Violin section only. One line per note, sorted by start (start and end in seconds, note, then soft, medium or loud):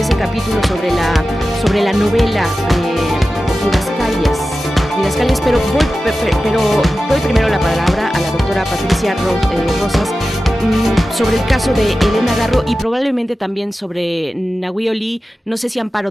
0.12 0.37 A#3 medium
0.12 0.37 G4 loud
0.51 0.67 G3 medium
0.51 0.67 E4 medium
0.77 0.93 G3 medium
0.77 0.93 E4 medium
1.02 1.27 A#3 medium
1.02 1.27 G4 loud
1.41 1.66 A#3 medium
1.41 1.66 G4 loud
1.80 2.05 D4 medium
1.80 2.05 F4 medium
2.19 2.44 G4 medium
2.19 2.44 A#4 loud
2.58 2.74 A#3 medium
2.58 2.74 G4 medium
2.83 3.00 A#3 medium
2.83 3.00 G4 medium
3.09 3.34 F4 medium
3.09 3.34 A4 medium
3.48 3.73 G4 medium
3.48 3.73 A#4 medium
3.87 4.12 A4 medium
3.87 4.12 C5 medium
4.26 4.51 C4 medium
4.26 4.51 A4 loud
4.64 4.81 D4 medium
4.64 4.81 F4 medium
4.90 5.07 D4 medium
4.90 5.07 F4 medium
5.16 5.41 C4 medium
5.16 5.41 A4 loud
5.55 5.80 C4 medium
5.55 5.80 A4 medium
5.94 6.19 E4 medium
5.94 6.19 G4 loud
6.32 6.58 C4 medium
6.32 6.58 A4 loud
6.71 6.88 D4 medium
6.71 6.88 F4 medium
6.97 7.14 D4 medium
6.97 7.14 F4 medium
7.23 7.48 C4 medium
7.23 7.48 A4 loud
7.62 7.87 C4 medium
7.62 7.87 A4 medium
8.01 8.26 E4 medium
8.01 8.26 G4 loud
8.40 8.65 G4 medium
8.40 8.65 A#4 loud
8.78 8.95 A#3 medium
8.78 8.95 G4 medium
9.04 9.21 A#3 medium
9.04 9.21 G4 medium
9.30 9.55 G4 medium
9.30 9.55 A#4 loud
9.69 9.94 G4 medium
9.69 9.94 A#4 loud
10.08 10.33 F4 medium
10.08 10.33 A4 medium
10.46 10.71 A#3 medium
10.46 10.71 G4 loud
10.85 11.02 G3 medium
10.85 11.02 E4 medium
11.11 11.28 G3 medium
11.11 11.28 E4 medium
11.37 11.62 A3 medium
11.37 11.62 C4 loud
11.76 12.01 A3 medium
11.76 12.01 C4 medium
12.14 12.39 A3 medium
12.14 12.39 C4 medium
12.53 12.78 A4 medium